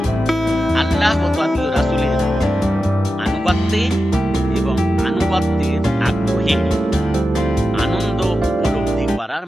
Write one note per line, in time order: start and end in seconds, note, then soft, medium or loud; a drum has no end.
0.00 0.64 A1 loud
0.00 0.44 G3 medium
0.00 0.44 C4 medium
0.00 0.44 E4 medium
0.00 1.72 G4 medium
0.00 1.73 A4 soft
0.00 kick medium
0.00 closed hi-hat soft
0.04 0.88 A2 medium
0.04 1.49 C4 loud
0.04 1.74 C5 soft
0.04 1.75 E5 medium
0.26 0.96 E4 loud
0.26 closed hi-hat soft
0.47 0.87 G3 medium
0.47 0.88 C4 medium
0.47 0.87 E4 medium
0.47 cross-stick medium
0.47 closed hi-hat soft
0.69 0.89 E2 medium
0.69 closed hi-hat soft
0.90 1.10 E2 medium
0.90 1.75 E3 medium
0.90 1.73 G3 medium
0.90 1.74 C4 medium
0.90 1.38 D4 medium
0.90 1.74 E4 medium
0.90 kick medium
0.90 cross-stick medium
0.90 closed hi-hat soft
1.12 1.32 E2 loud
1.12 closed hi-hat soft
1.33 1.56 E4 loud
1.33 closed hi-hat soft
1.55 3.03 C4 medium
1.55 kick soft
1.55 closed hi-hat soft
1.74 2.37 C2 loud
1.74 2.60 C3 medium
1.74 2.16 E3 medium
1.74 2.62 A3 loud
1.74 2.16 D4 medium
1.74 3.44 G4 soft
1.74 3.46 D5 soft
1.74 3.45 A#5 soft
1.74 kick medium
1.74 cross-stick medium
1.74 closed hi-hat soft
1.80 3.47 E5 medium
1.98 closed hi-hat soft
2.19 2.37 E3 medium
2.19 2.38 A#3 medium
2.19 2.37 D4 medium
2.19 closed hi-hat soft
2.40 2.61 G2 medium
2.40 3.24 E3 medium
2.40 3.24 A#3 medium
2.40 3.24 D4 medium
2.40 kick medium
2.40 cross-stick medium
2.40 closed hi-hat soft
2.61 3.46 G2 medium
2.61 2.82 G2 medium
2.61 3.26 G3 medium
2.61 kick medium
2.61 closed hi-hat soft
2.83 3.04 G2 medium
2.83 closed hi-hat soft
3.05 closed hi-hat soft
3.25 3.87 A3 medium
3.25 3.88 E4 medium
3.25 3.88 G4 medium
3.25 kick medium
3.25 cross-stick medium
3.25 closed hi-hat soft
3.47 4.09 F2 medium
3.47 4.32 F3 medium
3.47 3.76 G3 soft
3.47 3.76 A3 soft
3.47 3.77 E4 soft
3.47 kick medium
3.47 crash medium
3.69 closed hi-hat soft
3.91 4.11 G3 soft
3.91 4.13 C4 soft
3.91 4.11 E4 soft
3.91 4.12 G4 medium
3.91 cross-stick medium
3.91 closed hi-hat soft
4.12 4.33 C2 medium
4.12 4.32 G3 soft
4.12 4.74 A3 medium
4.12 4.32 A3 soft
4.12 4.34 A#3 medium
4.12 4.32 E4 soft
4.12 4.74 E4 medium
4.12 4.75 G4 medium
4.12 4.34 A#4 medium
4.12 kick medium
4.12 closed hi-hat soft
4.34 4.74 C2 loud
4.34 5.18 C3 medium
4.34 4.55 A3 soft
4.34 4.54 E4 soft
4.34 4.55 F4 soft
4.34 4.55 A4 medium
4.34 kick medium
4.34 cross-stick medium
4.34 closed hi-hat medium
4.54 4.96 G3 soft
4.54 4.96 C4 medium
4.54 4.96 E4 soft
4.54 4.95 G4 medium
4.54 closed hi-hat soft
4.77 4.97 F2 medium
4.77 5.17 A3 soft
4.77 5.17 E4 medium
4.77 5.17 G4 medium
4.77 closed hi-hat soft
4.98 5.19 A#3 medium
4.98 5.59 E4 medium
4.98 5.59 G4 medium
4.98 5.59 A#4 medium
4.98 kick medium
4.98 closed hi-hat soft
5.19 5.81 E2 medium
5.19 5.84 E3 medium
5.19 5.49 G3 soft
5.19 5.49 A#3 soft
5.19 5.82 A#3 soft
5.19 5.82 D4 medium
5.19 5.82 G4 medium
5.19 kick medium
5.19 cross-stick medium
5.19 closed hi-hat medium
5.42 closed hi-hat soft
5.63 closed hi-hat soft
5.84 6.05 A#2 medium
5.84 6.46 G3 medium
5.84 6.46 C#4 medium
5.84 6.46 F4 medium
5.84 kick soft
5.84 cross-stick medium
5.84 closed hi-hat soft
6.05 6.46 A1 loud
6.05 6.90 A2 medium
6.05 6.34 F3 soft
6.05 6.35 G3 soft
6.05 6.28 A3 soft
6.05 6.27 C#4 soft
6.05 6.28 E4 soft
6.05 6.28 F4 soft
6.05 6.26 A4 medium
6.05 kick medium
6.05 closed hi-hat medium
6.27 6.49 C#4 medium
6.27 6.49 G4 medium
6.27 6.49 A4 medium
6.27 6.49 C#5 medium
6.27 closed hi-hat soft
6.49 6.70 E2 medium
6.49 6.89 G3 medium
6.49 6.72 A#3 soft
6.49 6.89 C#4 soft
6.49 6.90 F4 medium
6.49 6.72 A#4 medium
6.49 closed hi-hat soft
6.71 7.12 A3 medium
6.71 7.12 E4 soft
6.71 7.12 F4 soft
6.71 7.12 A4 medium
6.71 kick soft
6.71 cross-stick medium
6.71 closed hi-hat soft
6.92 7.53 D2 loud
6.92 7.76 D3 medium
6.92 7.20 G3 medium
6.92 7.20 C4 medium
6.92 7.21 F4 medium
6.92 kick medium
6.92 closed hi-hat medium
7.13 7.42 F3 soft
7.13 7.43 G3 soft
7.13 7.75 C4 medium
7.13 7.43 E4 soft
7.13 7.75 G4 medium
7.13 7.75 A4 medium
7.13 7.75 C5 medium
7.13 closed hi-hat soft
7.35 7.75 G3 medium
7.35 7.75 C4 medium
7.35 7.75 F4 medium
7.35 cross-stick medium
7.35 closed hi-hat soft
7.57 7.77 A1 medium
7.57 kick medium
7.57 closed hi-hat soft
7.77 8.19 A1 medium
7.77 8.62 A2 medium
7.77 8.61 G3 medium
7.77 8.61 C4 medium
7.77 8.61 F4 medium
7.77 kick medium
7.77 cross-stick medium
7.77 closed hi-hat medium
8.00 closed hi-hat soft
8.22 8.42 A1 medium
8.22 8.43 D4 medium
8.22 8.43 G4 medium
8.22 8.43 A4 medium
8.22 8.41 D5 medium
8.22 closed hi-hat soft
8.42 8.64 F4 medium
8.42 8.64 C5 medium
8.42 8.63 D5 medium
8.42 8.63 F5 medium
8.42 kick medium
8.42 closed hi-hat soft
8.62 9.19 A#1 medium
8.62 9.19 A#2 medium
8.62 9.19 G#3 soft
8.62 8.92 G#3 medium
8.62 9.19 C4 soft
8.62 8.86 D4 soft
8.62 8.92 D4 medium
8.62 8.85 E4 soft
8.62 9.19 G4 soft
8.62 8.93 G4 medium
8.62 8.85 E5 medium
8.62 kick medium
8.62 cross-stick medium
8.62 closed hi-hat medium
8.86 9.19 D4 medium
8.86 9.19 G#4 medium
8.86 9.19 A#4 medium
8.86 9.19 D5 medium
8.86 closed hi-hat soft
9.08 9.19 G#3 soft
9.08 9.19 D4 medium
9.08 9.19 G4 medium
9.08 closed hi-hat soft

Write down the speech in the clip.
আল্লাহ ও তদীয় রাসুলের আনুগত্যে এবং আনুগত্যের আগ্রহে আনন্দ উপলব্ধি করার